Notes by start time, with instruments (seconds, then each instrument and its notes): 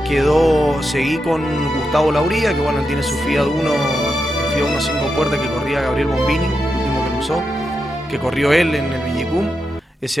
Already playing: double bass section B1, viola section B3 D4, cello section G4, violin section G4 G5
0.66 cello section B4
1.38 double bass section D2, viola section B3 F4, cello section A4, violin section B4 B5
1.57 viola section A3 D4
1.75 viola section B3 F4
1.93 viola section A3 D4
2.11 viola section B3 F4, violin section A4 A5
2.29 viola section A3 D4
2.48 viola section B3 F4
2.66 viola section A3 D4
2.84 viola section B3 F4, cello section B4, violin section B4 B5
3.04 viola section A3 D4
3.22 viola section B3 F4
3.40 viola section A3 D4
3.56 viola section B3 E4, cello section B4, violin section D5 D6
3.77 viola section G#3 D4
3.91 viola section B3 E4, cello section A4
4.12 viola section G#3 D4
4.26 viola section B3, cello section B4
4.30 viola section E4
4.48 viola section G#3 D4
4.63 viola section B3, violin section E5 E6
4.67 viola section E4
4.85 viola section G#3 D4
5.00 viola section B3 E4, cello section G#4, violin section D5 D6
5.22 viola section G#3 D4
5.37 cello section A4
5.41 viola section B3 E4
5.58 viola section G#3 D4
5.76 double bass section C2, viola section A3 E4
6.14 violin section C5 C6
6.31 violin section B4 B5
6.50 viola section A3 E4, cello section E4, violin section A4 A5
6.89 cello section G4
7.26 double bass section D2, viola section A3 F4, cello section F4, violin section G4 G5
7.92 violin section F4 F5
8.10 double bass section E2, viola section G#3 E4, cello section E4, violin section E4 E5
8.96 viola section B3
9.15 viola section A3
9.36 viola section G#3